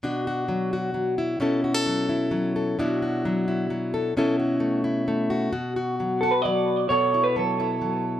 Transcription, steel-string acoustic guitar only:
\new Staff \with { instrumentName = "Steel-string acoustic guitar" } { \time 3/4 \key b \minor \tempo 4 = 131 << { <d' fis'>8 fis'4 fis'4 e'8 | <cis' e' a'>8 fis'16 a'8. e'4 a'8 | <d' e' fis'>8 fis'4 e'4 a'8 | <cis' e' a'>8 fis'4 e'4 fis'8 |
fis'8 fis'4 fis'4. | a'8 e'4 e'4. | } \\ { b,4 fis4 fis4 | b,4 fis4 fis4 | b,4 fis4 fis4 | b,4 a4 a4 |
b,4 fis4 fis4 | b,4 fis4 fis4 | } >> }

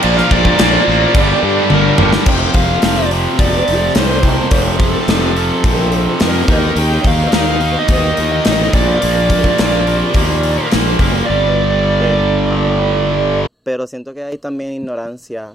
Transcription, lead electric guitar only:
\new Staff \with { instrumentName = "Lead electric guitar" } { \time 4/4 \key f \mixolydian \tempo 4 = 106 << { d''16 f''16 d''2. r8 | r1 | r1 | r1 |
r1 | r1 | } \\ { r2. bes'4 | g''8 f''4 r8 d''4 c''4 | c''8 a'2~ a'8 bes'4 | g''8 f''4~ f''16 ees''4 ees''8. d''8~ |
d''2. r4 | d''1 | } >> }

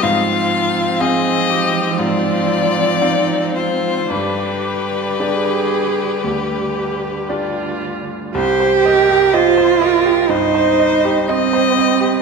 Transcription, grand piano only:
\new Staff \with { instrumentName = "Grand piano" } { \time 4/4 \key c \minor \tempo 4 = 60 aes,4 <c' f' f''>4 aes,4 <c' f' f''>4 | g,4 <d' g' d''>4 d,4 <d' g' d''>4 | c,16 c''16 ees''16 g'16 ees''16 c''16 ees''16 g'16 g,16 c''16 ees''16 g'16 ees''16 c''16 ees''16 g'16 | }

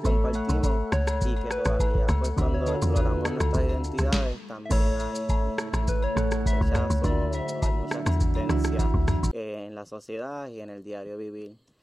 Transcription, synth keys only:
\new Staff \with { instrumentName = "Synth keys" } { \time 4/4 \key a \major \tempo 4 = 103 <a a' cis'' e''>8 <a a' cis'' fis''>4. r2 | <d d' fis' e''>8 <d d' f' fis' a'>4. r2 | <a a' b' cis'' e''>4. r4 <a a' cis'' fis''>4~ <a a' cis'' fis''>16 r16 | <d d' e' fis' e''>4. r4 <e d' fis' e''>4~ <e d' fis' e''>16 r16 | }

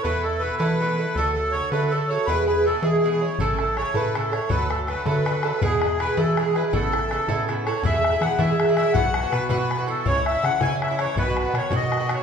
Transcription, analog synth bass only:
\new Staff \with { instrumentName = "Analog synth bass" } { \clef bass \time 6/8 \key a \major \tempo 4. = 108 e,4. e4. | d,4. d4. | e,4. e4. | a,,4. a,4. |
d,4. d4. | e,4. e4. | a,,4. a,4. | \key e \major e,4 e16 r16 e4. |
b,,4 b,16 r16 b,4. | cis,4 cis16 r16 cis4. | b,,4 b,16 r16 b,4. | }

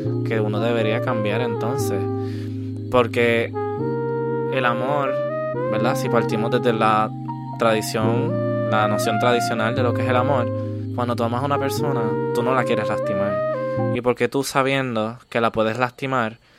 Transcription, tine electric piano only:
\new Staff \with { instrumentName = "Tine electric piano" } { \time 4/4 \key c \minor \tempo 4 = 120 << { r1 | r1 | r1 | r2 r8 bes''8 f''4 |
r1 | r1 | r1 | } \\ { <bes, c' d' f' aes'>2.~ <bes, c' d' f' aes'>8 <aes, bes c' ees' g'>8~ | <aes, bes c' ees' g'>2.~ <aes, bes c' ees' g'>8 <c bes d' ees' g'>8~ | <c bes d' ees' g'>2. <c bes d' ees' f'>8 <c bes c' ees' f' g''>8~ | <c bes c' ees' f' g''>2.~ <c bes c' ees' f' g''>8 r8 |
<bes, aes c' d' f'>2.~ <bes, aes c' d' f'>8 <aes, bes c' ees' g'>8~ | <aes, bes c' ees' g'>2.~ <aes, bes c' ees' g'>8 <c bes d' ees' f' g'>8~ | <c bes d' ees' f' g'>2.~ <c bes d' ees' f' g'>8 <bes, aes c' ees' f' g''>8 | } >> }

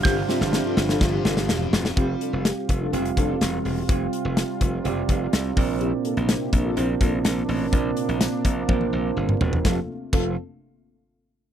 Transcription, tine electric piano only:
<<
  \new Staff \with { instrumentName = "Tine electric piano" } { \time 4/4 \key f \major \tempo 4 = 125 <d' f' g' c'' f''>8 <d' f' g' c'' e''>4.~ <d' f' g' c'' e''>16 r4. r16 | <c' f' g' f''>4.~ <c' f' g' f''>16 r16 <c' f' g' f''>4.~ <c' f' g' f''>16 r16 | <c' f' g' f''>4.~ <c' f' g' f''>16 r16 <c' f' g' d''>4. <c' f' bes' d''>8~ | <c' f' bes' d''>4~ <c' f' bes' d''>16 r8. <c' f' bes' c''>4.~ <c' f' bes' c''>16 r16 |
<c' f' bes' d''>4.~ <c' f' bes' d''>16 r16 <c' f' bes' c''>4.~ <c' f' bes' c''>16 r16 | <c' f' a' f''>8 r8 <c' f' a' f''>8 r2 r8 | }
  \new Staff \with { instrumentName = "Tine electric piano" } { \clef bass \time 4/4 \key f \major g,4. r2 r8 | r1 | r2. r8 bes,8~ | bes,4 r2 r8 bes,8~ |
bes,4 r2. | f,8 r8 f,8 r2 r8 | }
>>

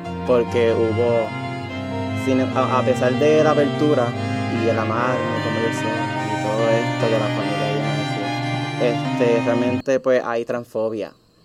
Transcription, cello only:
\new Staff \with { instrumentName = "Cello" } { \clef bass \time 3/4 \key f \minor \tempo 4 = 73 f,8 g,8 aes,16 bes,16 c8 g,8 aes,8 | bes,8 c8 des16 c8 bes,16 aes,4 | c16 ees16 d16 c4~ c16 b,4 | d8 d16 c16 b,8 d8 c8 bes,16 aes,16 | }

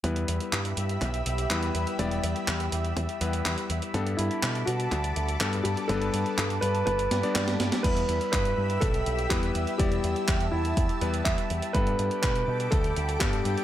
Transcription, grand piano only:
\new Staff \with { instrumentName = "Grand piano" } { \time 4/4 \key e \minor \tempo 4 = 123 r1 | r1 | r8 e'4 fis'2 g'8 | a'4. b'8 b'4 d''4 |
b'4 b'4 a'4 g'4 | g'4. e'4. e''4 | b'4 b'4 a'4 g'4 | }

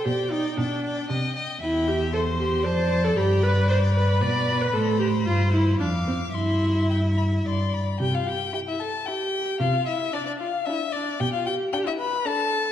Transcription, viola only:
\new Staff \with { instrumentName = "Viola" } { \time 3/4 \key g \minor \tempo 4 = 114 g'8 ees'8 d'4 r4 | \key c \major e'8 g'8 a'8 g'8 c''8. a'16 | g'8 b'8 c''8 b'8 d''8. b'16 | a'8 g'8 f'8 e'8 d'8 c'8 |
e'2 r4 | g'16 f'16 g'8 g'16 e'16 a'8 g'4 | f'8 e'8 d'16 d'16 f'8 e'8 d'8 | g'16 f'16 g'8 g'16 e'16 b'8 a'4 | }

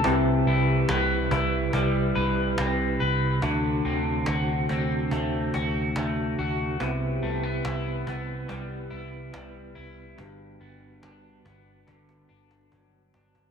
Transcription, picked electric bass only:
\new Staff \with { instrumentName = "Picked electric bass" } { \clef bass \time 4/4 \key c \lydian \tempo 4 = 71 c,8 c,8 c,8 c,8 c,8 c,8 c,8 c,8 | d,8 d,8 d,8 d,8 d,8 d,8 d,8 d,8 | c,8 c,8 c,8 c,8 c,8 c,8 c,8 c,8 | g,,8 g,,8 g,,8 g,,8 g,,8 g,,8 g,,8 g,,8 | }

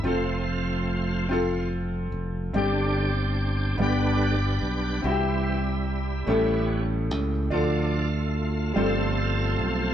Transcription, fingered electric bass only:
\new Staff \with { instrumentName = "Fingered electric bass" } { \clef bass \time 6/8 \key g \mixolydian \tempo 4. = 48 f,,2~ f,,8 f,,8 | g,,4. g,,4 b,,8 | c,4. a,,4 cis,8 | d,4. g,,4 b,,8 | }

